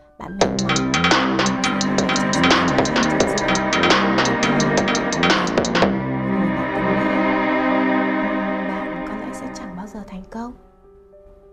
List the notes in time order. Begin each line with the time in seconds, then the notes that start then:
0.41 C2 C3, kick, closed hi-hat
0.59 closed hi-hat
0.64 G3
0.69 struck metal
0.76 closed hi-hat
0.94 F2, closed hi-hat, struck metal
1.04 struck metal
1.11 C2 C4, snare, closed hi-hat
1.39 snare
1.46 closed hi-hat
1.63 G1, closed hi-hat, struck metal
1.79 D#4, closed hi-hat
1.98 kick, closed hi-hat
2.09 struck metal
2.16 closed hi-hat
2.33 F2, closed hi-hat
2.44 struck metal
2.51 snare, closed hi-hat
2.68 C2, closed hi-hat
2.78 kick
2.85 D#2, closed hi-hat
2.96 snare
3.03 closed hi-hat
3.20 C2, kick, closed hi-hat
3.38 closed hi-hat
3.48 struck metal
3.55 closed hi-hat
3.61 A#3
3.73 F2, closed hi-hat, struck metal
3.83 struck metal
3.90 C2, snare, closed hi-hat
4.18 snare
4.25 closed hi-hat
4.43 G1, closed hi-hat, struck metal
4.60 closed hi-hat
4.77 kick, closed hi-hat
4.88 struck metal
4.95 closed hi-hat
5.12 F2, closed hi-hat
5.23 struck metal
5.30 G1, snare, closed hi-hat
5.47 A#1, closed hi-hat
5.58 kick
5.65 closed hi-hat
5.75 snare
5.82 C2 C3, kick
5.89 G3
6.12 C4 D#4